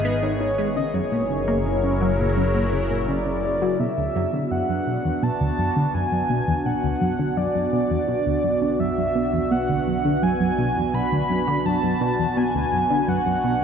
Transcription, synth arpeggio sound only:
0.05 B3
0.23 D#3
0.41 D#3
0.58 G#3
0.76 C#3
0.94 F#2
1.12 A#2
1.30 C#3
1.48 A#3
1.66 C#3
1.84 C#3
2.01 F#3
2.19 A#2
2.37 F#2
2.55 A#2
2.73 C#3
2.91 A#2
3.08 C#3
3.26 C#3
3.44 C#3
3.62 F#3
3.80 B2
3.98 D2
4.15 F#2
4.33 D3
4.51 F#2
4.69 F#2
4.87 B2
5.05 E2
5.23 B2
5.41 D2
5.58 F#2
5.76 D3
5.94 F#2
6.12 F#2
6.30 B2
6.48 E2
6.66 B2
6.83 D2
7.01 F#2
7.19 D3
7.37 F#2
7.55 F#2
7.73 B2
7.91 E2
8.08 B2
8.26 D2
8.44 F#2
8.62 D3
8.80 F#2
8.98 F#2
9.15 B2
9.33 E2
9.51 B2
9.69 D2
9.87 F#2
10.05 D3
10.23 F#2
10.40 F#2
10.58 B2
10.76 E2
10.94 B2
11.12 D2
11.30 F#2
11.48 D3
11.66 F#2
11.83 F#2
12.01 B2
12.19 E2
12.37 B2
12.55 D2
12.73 F#2
12.91 D3
13.08 F#2
13.26 F#2
13.44 B2

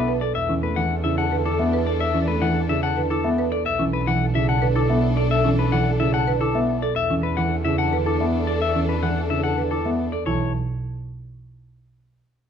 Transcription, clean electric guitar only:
Already playing: B4
0.21 D5
0.35 E5
0.63 B4
0.76 F#5
1.04 E5
1.18 F#5
1.46 A4
1.87 D5
2.00 E5
2.28 B4
2.42 F#5
2.69 E5
2.83 F#5
3.10 A4
3.52 D5
3.66 E5
3.93 B4
4.07 F#5
4.35 E5
4.49 F#5
4.76 A4
5.17 D5
5.31 E5
5.59 B4
5.72 F#5
6.00 E5
6.14 F#5
6.41 A4
6.82 D5
6.96 E5
7.23 B4
7.37 F#5
7.65 E5
7.78 F#5
8.06 A4
8.47 D5
8.62 E5
8.89 B4
9.03 F#5
9.30 E5
9.44 F#5
9.71 A4
10.12 D5
10.26 C#5

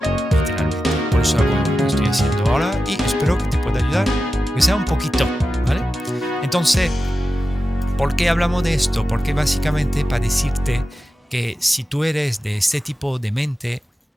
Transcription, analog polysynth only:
0.05 A#3 C#4 F#4 C#5
0.31 A#3 D#4 F#4 A#4
0.58 A#3 D#4 F#4 A#4
0.85 A#3 D#4 F#4 A#4
1.12 A#3 D#4 F#4 A#4
1.38 G#3 C#4 F#4 G#4
1.65 G#3 C#4 F#4 G#4
1.92 G#3 C#4 F#4 G#4
2.19 G#3 C#4 F#4 G#4
2.46 B3 D#4 G#4
2.72 B3 D#4 G#4
2.99 B3 D#4 G#4
3.26 B3 D#4 G#4
3.53 B3 D#4 G#4
3.80 B3 D#4 G#4
4.06 B3 D#4 G#4
4.33 B3 D#4 G#4
4.60 B3 D#4 F#4
4.87 B3 D#4 G#4
5.14 B3 D#4 F#4
5.40 B3 D#4 F4
5.67 B3 D#4 F#4
5.94 B3 D#4 F#4
6.21 B3 D#4 F#4
6.47 B3 D#4 F#4
6.74 A#3 C#4 F#4

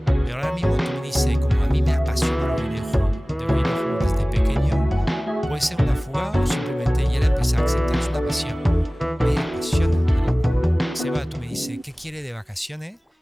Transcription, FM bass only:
0.08 C#2
0.63 G#1
1.15 C#2
1.70 C#2
2.93 F#1
3.49 C#2
4.00 F#1
4.56 C#2
4.72 C#2
4.91 F#1
5.79 B1
6.34 F#1
6.86 B1
7.41 B1
8.65 E2
9.20 B1
9.72 E2
10.27 B1
10.44 B1
10.63 E2

